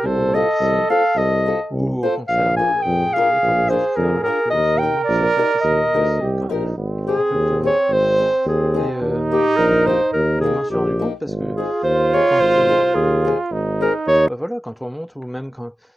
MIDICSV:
0, 0, Header, 1, 5, 480
1, 0, Start_track
1, 0, Key_signature, -3, "major"
1, 0, Tempo, 560224
1, 45, Time_signature, 2, 2, 24, 8
1, 5802, Key_signature, -4, "major"
1, 12238, End_track
2, 0, Start_track
2, 0, Title_t, "Clarinet"
2, 0, Program_c, 0, 71
2, 53, Note_on_c, 0, 72, 83
2, 295, Note_on_c, 0, 75, 91
2, 308, Note_off_c, 0, 72, 0
2, 768, Note_off_c, 0, 75, 0
2, 773, Note_on_c, 0, 77, 89
2, 1007, Note_on_c, 0, 75, 84
2, 1020, Note_off_c, 0, 77, 0
2, 1482, Note_off_c, 0, 75, 0
2, 1735, Note_on_c, 0, 72, 82
2, 1837, Note_off_c, 0, 72, 0
2, 1956, Note_on_c, 0, 77, 90
2, 2193, Note_off_c, 0, 77, 0
2, 2198, Note_on_c, 0, 80, 81
2, 2416, Note_on_c, 0, 79, 86
2, 2429, Note_off_c, 0, 80, 0
2, 2684, Note_on_c, 0, 77, 102
2, 2697, Note_off_c, 0, 79, 0
2, 3163, Note_on_c, 0, 72, 83
2, 3176, Note_off_c, 0, 77, 0
2, 3393, Note_on_c, 0, 70, 69
2, 3406, Note_off_c, 0, 72, 0
2, 3620, Note_off_c, 0, 70, 0
2, 3625, Note_on_c, 0, 70, 84
2, 3847, Note_off_c, 0, 70, 0
2, 3859, Note_on_c, 0, 75, 92
2, 4099, Note_on_c, 0, 79, 79
2, 4112, Note_off_c, 0, 75, 0
2, 4316, Note_off_c, 0, 79, 0
2, 4321, Note_on_c, 0, 74, 72
2, 4783, Note_off_c, 0, 74, 0
2, 4803, Note_on_c, 0, 75, 86
2, 5522, Note_off_c, 0, 75, 0
2, 6063, Note_on_c, 0, 68, 85
2, 6509, Note_off_c, 0, 68, 0
2, 6565, Note_on_c, 0, 73, 94
2, 6789, Note_on_c, 0, 72, 106
2, 6802, Note_off_c, 0, 73, 0
2, 7258, Note_off_c, 0, 72, 0
2, 7265, Note_on_c, 0, 68, 72
2, 7595, Note_off_c, 0, 68, 0
2, 7986, Note_on_c, 0, 67, 82
2, 8197, Note_on_c, 0, 70, 95
2, 8210, Note_off_c, 0, 67, 0
2, 8450, Note_on_c, 0, 72, 93
2, 8463, Note_off_c, 0, 70, 0
2, 8675, Note_off_c, 0, 72, 0
2, 8680, Note_on_c, 0, 70, 75
2, 8914, Note_off_c, 0, 70, 0
2, 8919, Note_on_c, 0, 68, 79
2, 9139, Note_off_c, 0, 68, 0
2, 9172, Note_on_c, 0, 67, 67
2, 9510, Note_off_c, 0, 67, 0
2, 9911, Note_on_c, 0, 68, 77
2, 10119, Note_off_c, 0, 68, 0
2, 10140, Note_on_c, 0, 72, 89
2, 10398, Note_on_c, 0, 73, 95
2, 10411, Note_off_c, 0, 72, 0
2, 10626, Note_on_c, 0, 72, 99
2, 10639, Note_off_c, 0, 73, 0
2, 11094, Note_on_c, 0, 68, 76
2, 11106, Note_off_c, 0, 72, 0
2, 11459, Note_off_c, 0, 68, 0
2, 11839, Note_on_c, 0, 70, 85
2, 11938, Note_off_c, 0, 70, 0
2, 12061, Note_on_c, 0, 73, 102
2, 12231, Note_off_c, 0, 73, 0
2, 12238, End_track
3, 0, Start_track
3, 0, Title_t, "Trumpet"
3, 0, Program_c, 1, 56
3, 45, Note_on_c, 1, 69, 96
3, 1731, Note_off_c, 1, 69, 0
3, 1961, Note_on_c, 1, 68, 87
3, 3880, Note_on_c, 1, 70, 104
3, 3892, Note_off_c, 1, 68, 0
3, 5319, Note_on_c, 1, 67, 73
3, 5332, Note_off_c, 1, 70, 0
3, 5577, Note_on_c, 1, 63, 61
3, 5590, Note_off_c, 1, 67, 0
3, 5799, Note_off_c, 1, 63, 0
3, 5805, Note_on_c, 1, 60, 80
3, 7691, Note_off_c, 1, 60, 0
3, 7721, Note_on_c, 1, 63, 123
3, 9379, Note_off_c, 1, 63, 0
3, 9654, Note_on_c, 1, 65, 113
3, 11586, Note_on_c, 1, 63, 98
3, 11599, Note_off_c, 1, 65, 0
3, 12238, Note_off_c, 1, 63, 0
3, 12238, End_track
4, 0, Start_track
4, 0, Title_t, "Steel-string acoustic guitar"
4, 0, Program_c, 2, 25
4, 293, Note_on_c, 2, 60, 48
4, 300, Note_on_c, 2, 65, 58
4, 309, Note_on_c, 2, 69, 62
4, 395, Note_off_c, 2, 60, 0
4, 399, Note_off_c, 2, 65, 0
4, 403, Note_off_c, 2, 69, 0
4, 768, Note_on_c, 2, 60, 53
4, 772, Note_on_c, 2, 65, 52
4, 785, Note_on_c, 2, 69, 70
4, 872, Note_off_c, 2, 60, 0
4, 872, Note_off_c, 2, 65, 0
4, 880, Note_off_c, 2, 69, 0
4, 1250, Note_on_c, 2, 60, 52
4, 1260, Note_on_c, 2, 65, 45
4, 1268, Note_on_c, 2, 69, 62
4, 1352, Note_off_c, 2, 60, 0
4, 1357, Note_off_c, 2, 65, 0
4, 1361, Note_off_c, 2, 69, 0
4, 1738, Note_on_c, 2, 60, 56
4, 1743, Note_on_c, 2, 65, 50
4, 1758, Note_on_c, 2, 69, 57
4, 1838, Note_off_c, 2, 60, 0
4, 1841, Note_off_c, 2, 65, 0
4, 1848, Note_off_c, 2, 69, 0
4, 2216, Note_on_c, 2, 62, 47
4, 2221, Note_on_c, 2, 65, 50
4, 2235, Note_on_c, 2, 70, 56
4, 2318, Note_off_c, 2, 62, 0
4, 2320, Note_off_c, 2, 65, 0
4, 2328, Note_off_c, 2, 70, 0
4, 2708, Note_on_c, 2, 62, 64
4, 2715, Note_on_c, 2, 65, 61
4, 2728, Note_on_c, 2, 70, 68
4, 2803, Note_off_c, 2, 62, 0
4, 2807, Note_off_c, 2, 65, 0
4, 2813, Note_off_c, 2, 70, 0
4, 3173, Note_on_c, 2, 62, 53
4, 3186, Note_on_c, 2, 65, 51
4, 3196, Note_on_c, 2, 70, 65
4, 3274, Note_off_c, 2, 62, 0
4, 3281, Note_off_c, 2, 65, 0
4, 3286, Note_off_c, 2, 70, 0
4, 3650, Note_on_c, 2, 62, 52
4, 3658, Note_on_c, 2, 65, 52
4, 3666, Note_on_c, 2, 70, 69
4, 3751, Note_off_c, 2, 62, 0
4, 3755, Note_off_c, 2, 65, 0
4, 3760, Note_off_c, 2, 70, 0
4, 4138, Note_on_c, 2, 63, 51
4, 4144, Note_on_c, 2, 67, 47
4, 4154, Note_on_c, 2, 70, 58
4, 4234, Note_off_c, 2, 63, 0
4, 4237, Note_off_c, 2, 67, 0
4, 4242, Note_off_c, 2, 70, 0
4, 4609, Note_on_c, 2, 63, 55
4, 4616, Note_on_c, 2, 67, 54
4, 4621, Note_on_c, 2, 70, 71
4, 4709, Note_off_c, 2, 63, 0
4, 4713, Note_off_c, 2, 67, 0
4, 4715, Note_off_c, 2, 70, 0
4, 5089, Note_on_c, 2, 63, 52
4, 5097, Note_on_c, 2, 67, 49
4, 5106, Note_on_c, 2, 70, 57
4, 5192, Note_off_c, 2, 63, 0
4, 5195, Note_off_c, 2, 67, 0
4, 5200, Note_off_c, 2, 70, 0
4, 5566, Note_on_c, 2, 63, 67
4, 5570, Note_on_c, 2, 67, 66
4, 5584, Note_on_c, 2, 70, 70
4, 5672, Note_off_c, 2, 63, 0
4, 5675, Note_off_c, 2, 67, 0
4, 5682, Note_off_c, 2, 70, 0
4, 6058, Note_on_c, 2, 60, 47
4, 6065, Note_on_c, 2, 63, 45
4, 6073, Note_on_c, 2, 68, 60
4, 6161, Note_off_c, 2, 60, 0
4, 6164, Note_off_c, 2, 63, 0
4, 6168, Note_off_c, 2, 68, 0
4, 6541, Note_on_c, 2, 60, 57
4, 6542, Note_on_c, 2, 63, 49
4, 6556, Note_on_c, 2, 68, 59
4, 6643, Note_off_c, 2, 63, 0
4, 6644, Note_off_c, 2, 60, 0
4, 6651, Note_off_c, 2, 68, 0
4, 7010, Note_on_c, 2, 60, 52
4, 7018, Note_on_c, 2, 63, 47
4, 7027, Note_on_c, 2, 68, 54
4, 7118, Note_off_c, 2, 60, 0
4, 7121, Note_off_c, 2, 63, 0
4, 7126, Note_off_c, 2, 68, 0
4, 7490, Note_on_c, 2, 60, 60
4, 7494, Note_on_c, 2, 63, 51
4, 7507, Note_on_c, 2, 68, 67
4, 7596, Note_off_c, 2, 60, 0
4, 7598, Note_off_c, 2, 63, 0
4, 7604, Note_off_c, 2, 68, 0
4, 7981, Note_on_c, 2, 58, 58
4, 7987, Note_on_c, 2, 63, 49
4, 8001, Note_on_c, 2, 67, 64
4, 8080, Note_off_c, 2, 58, 0
4, 8083, Note_off_c, 2, 63, 0
4, 8090, Note_off_c, 2, 67, 0
4, 8457, Note_on_c, 2, 58, 48
4, 8465, Note_on_c, 2, 63, 47
4, 8478, Note_on_c, 2, 67, 57
4, 8558, Note_off_c, 2, 58, 0
4, 8562, Note_off_c, 2, 63, 0
4, 8569, Note_off_c, 2, 67, 0
4, 8941, Note_on_c, 2, 58, 52
4, 8956, Note_on_c, 2, 63, 41
4, 8962, Note_on_c, 2, 67, 63
4, 9040, Note_off_c, 2, 58, 0
4, 9047, Note_off_c, 2, 63, 0
4, 9050, Note_off_c, 2, 67, 0
4, 9419, Note_on_c, 2, 58, 61
4, 9435, Note_on_c, 2, 63, 47
4, 9440, Note_on_c, 2, 67, 66
4, 9521, Note_off_c, 2, 58, 0
4, 9529, Note_off_c, 2, 63, 0
4, 9531, Note_off_c, 2, 67, 0
4, 9919, Note_on_c, 2, 60, 49
4, 9924, Note_on_c, 2, 63, 42
4, 9937, Note_on_c, 2, 68, 57
4, 10013, Note_off_c, 2, 60, 0
4, 10015, Note_off_c, 2, 63, 0
4, 10021, Note_off_c, 2, 68, 0
4, 10396, Note_on_c, 2, 60, 56
4, 10405, Note_on_c, 2, 63, 55
4, 10411, Note_on_c, 2, 68, 58
4, 10493, Note_off_c, 2, 60, 0
4, 10495, Note_off_c, 2, 63, 0
4, 10500, Note_off_c, 2, 68, 0
4, 10869, Note_on_c, 2, 60, 50
4, 10878, Note_on_c, 2, 63, 56
4, 10882, Note_on_c, 2, 68, 58
4, 10969, Note_off_c, 2, 60, 0
4, 10974, Note_off_c, 2, 63, 0
4, 10976, Note_off_c, 2, 68, 0
4, 11350, Note_on_c, 2, 60, 56
4, 11361, Note_on_c, 2, 63, 50
4, 11367, Note_on_c, 2, 68, 61
4, 11450, Note_off_c, 2, 60, 0
4, 11456, Note_off_c, 2, 63, 0
4, 11457, Note_off_c, 2, 68, 0
4, 11830, Note_on_c, 2, 60, 53
4, 11838, Note_on_c, 2, 63, 54
4, 11842, Note_on_c, 2, 68, 62
4, 11929, Note_off_c, 2, 60, 0
4, 11933, Note_off_c, 2, 63, 0
4, 11935, Note_off_c, 2, 68, 0
4, 12238, End_track
5, 0, Start_track
5, 0, Title_t, "Tuba"
5, 0, Program_c, 3, 58
5, 37, Note_on_c, 3, 36, 80
5, 349, Note_off_c, 3, 36, 0
5, 517, Note_on_c, 3, 36, 82
5, 680, Note_off_c, 3, 36, 0
5, 989, Note_on_c, 3, 36, 74
5, 1304, Note_off_c, 3, 36, 0
5, 1480, Note_on_c, 3, 36, 77
5, 1644, Note_off_c, 3, 36, 0
5, 1962, Note_on_c, 3, 34, 70
5, 2275, Note_off_c, 3, 34, 0
5, 2447, Note_on_c, 3, 41, 84
5, 2609, Note_off_c, 3, 41, 0
5, 2931, Note_on_c, 3, 34, 80
5, 3238, Note_off_c, 3, 34, 0
5, 3402, Note_on_c, 3, 41, 86
5, 3563, Note_off_c, 3, 41, 0
5, 3882, Note_on_c, 3, 39, 71
5, 4190, Note_off_c, 3, 39, 0
5, 4356, Note_on_c, 3, 34, 93
5, 4518, Note_off_c, 3, 34, 0
5, 4828, Note_on_c, 3, 39, 76
5, 4994, Note_off_c, 3, 39, 0
5, 5086, Note_on_c, 3, 38, 69
5, 5294, Note_off_c, 3, 38, 0
5, 5327, Note_on_c, 3, 36, 73
5, 5552, Note_off_c, 3, 36, 0
5, 5574, Note_on_c, 3, 34, 72
5, 5780, Note_off_c, 3, 34, 0
5, 5802, Note_on_c, 3, 32, 67
5, 6117, Note_off_c, 3, 32, 0
5, 6279, Note_on_c, 3, 39, 75
5, 6595, Note_off_c, 3, 39, 0
5, 6762, Note_on_c, 3, 32, 78
5, 7076, Note_off_c, 3, 32, 0
5, 7244, Note_on_c, 3, 39, 85
5, 7555, Note_off_c, 3, 39, 0
5, 7719, Note_on_c, 3, 39, 65
5, 8032, Note_off_c, 3, 39, 0
5, 8209, Note_on_c, 3, 34, 86
5, 8518, Note_off_c, 3, 34, 0
5, 8691, Note_on_c, 3, 39, 84
5, 9000, Note_off_c, 3, 39, 0
5, 9173, Note_on_c, 3, 34, 79
5, 9483, Note_off_c, 3, 34, 0
5, 9649, Note_on_c, 3, 32, 68
5, 9962, Note_off_c, 3, 32, 0
5, 10135, Note_on_c, 3, 39, 77
5, 10447, Note_off_c, 3, 39, 0
5, 10610, Note_on_c, 3, 32, 72
5, 10923, Note_off_c, 3, 32, 0
5, 11093, Note_on_c, 3, 39, 87
5, 11405, Note_off_c, 3, 39, 0
5, 11570, Note_on_c, 3, 32, 75
5, 11882, Note_off_c, 3, 32, 0
5, 12051, Note_on_c, 3, 39, 80
5, 12238, Note_off_c, 3, 39, 0
5, 12238, End_track
0, 0, End_of_file